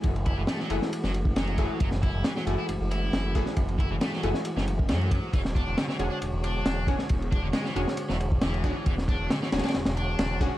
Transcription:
<<
  \new Staff \with { instrumentName = "Synth stab" } { \time 4/4 \key fis \minor \tempo 4 = 136 r4. <a e' fis' gis'>8 r4. <a e' fis' gis'>8 | r4. <a e' fis' gis'>8 r4. <a e' fis' gis'>8 | r4. <a e' fis' gis'>8 r2 | r4. <cis' d' fis' gis'>8 r4. <cis' d' fis' gis'>8 |
r4. <cis' d' fis' gis'>8 r4. <cis' d' fis' gis'>8 | r4. <cis' d' fis' gis'>8 r4. <cis' d' fis' gis'>8 | }
  \new Staff \with { instrumentName = "Tonewheel organ" } { \time 4/4 \key fis \minor fis'1~ | fis'1~ | fis'1~ | fis'1~ |
fis'1~ | fis'1 | }
  \new Staff \with { instrumentName = "Tonewheel organ" } { \clef bass \time 4/4 \key fis \minor <e gis a>1~ | <e gis a>1~ | <e gis a>1 | <d gis cis''>1~ |
<d gis cis''>1~ | <d gis cis''>1 | }
  \new Staff \with { instrumentName = "Distorted electric guitar" } { \clef bass \time 4/4 \key fis \minor r8 e'16 e16 a16 fis16 b16 r8 fis16 r8 fis4 | fis16 r16 e'8 e16 fis16 r16 e'16 r8 e'4 r8 | r8 e'16 e16 a16 fis16 b16 r8 fis16 r8 fis4 | e16 r16 d'8 d16 e16 r16 d'16 r8 d'4 r8 |
r8 d'16 d16 gis16 e16 gis16 r8 e16 r8 e4 | e16 r16 d'8 d16 e16 r16 d'16 r8 d'4 r8 | }
  \new Staff \with { instrumentName = "Detuned saw bass" } { \clef bass \time 4/4 \key fis \minor fis,,8. fis,,16 r8 fis,,16 r8 fis,,8. fis,,8. r16 | fis,,8. fis,,16 r8 fis,,16 r16 fis,,16 fis,,8. fis,,8. r16 | fis,,8. fis,,16 r8 fis,,16 r8 fis,,8. fis,8. r16 | e,,8. e,,16 r8 e,,16 r16 e,,16 e,,8. e,,8. r16 |
e,,8. e,,16 r8 e,,16 r8 e,,8. e,,8. r16 | e,,8. e,,16 r8 e,,16 r16 e,,16 e,,8. e,,8. r16 | }
  \new DrumStaff \with { instrumentName = "Drums" } \drummode { \time 4/4 <bd cymr>16 cymr16 <bd cymr>8 <cymr sn>16 sn16 cymr16 sn16 cymr16 sn16 cymr16 bd16 <cymr sn>16 cymr16 <bd cymr>8 | <bd cymr>16 sn16 <bd cymr>8 <cymr sn>16 sn16 cymr8 cymr8 cymr8 <cymr sn>8 <bd cymr>16 sn16 | <bd cymr>16 cymr16 <bd cymr>8 <cymr sn>16 sn16 cymr16 sn16 cymr16 sn16 cymr16 bd16 <cymr sn>16 cymr16 <bd cymr>8 | <bd cymr>16 sn16 <bd cymr>8 <cymr sn>16 sn16 cymr8 cymr8 cymr8 <cymr sn>8 <bd cymr>16 sn16 |
<bd cymr>16 cymr16 <bd cymr>8 <cymr sn>16 sn16 cymr16 sn16 cymr16 sn16 cymr16 bd16 <cymr sn>16 cymr16 <bd cymr>8 | <bd cymr>16 sn16 <bd cymr>8 <cymr sn>16 sn16 <cymr sn>32 <cymr sn>32 <cymr sn>32 <cymr sn>32 <cymr sn>16 <cymr sn>16 cymr8 <cymr sn>8 <bd cymr>8 | }
>>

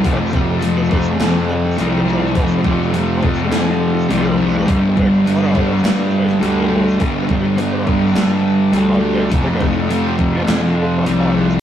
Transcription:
<<
  \new Staff \with { instrumentName = "Distorted electric guitar" } { \clef bass \time 4/4 \key f \mixolydian \tempo 4 = 103 <f, c f>8 <c f>8 <f, c f>8 <c f>4. <f, c f>8 <c f>8 | <f, c f>8 <c f>8 <f, c f>8 <c f>4. <f, c f>8 <c f>8 | <g, d g>8 <d g>8 <g, d g>8 <d g>4. <g, d g>8 <d g>8 | <g, d g>8 <d g>8 <g, d g>8 <d g>4. <g, d g>8 <d g>8 |
<f, c f>8 <c f>8 <f, c f>8 <c f>4. <f, c f>8 <c f>8 | }
  \new Staff \with { instrumentName = "Picked electric bass" } { \clef bass \time 4/4 \key f \mixolydian f,,8 f,,4. f,4 c,4 | f,,8 f,,4. f,4 c,4 | g,,8 g,,4. g,4 d,4 | g,,8 g,,4. g,4 d,4 |
f,,8 f,,4. f,4 c,4 | }
  \new DrumStaff \with { instrumentName = "Drums" } \drummode { \time 4/4 <hho bd>8 bd8 hho8 bd8 <hho sn>4 hho4 | <hho bd>8 bd8 hho8 bd8 <hho sn>4 hho4 | <hho bd>8 bd8 hho8 bd8 <hho sn>8. sn16 hho4 | <hho bd>8 bd8 hho8 bd8 <hho sn>4 hho4 |
<hho bd>8 bd8 hho8 bd8 <hho sn>4 hho4 | }
>>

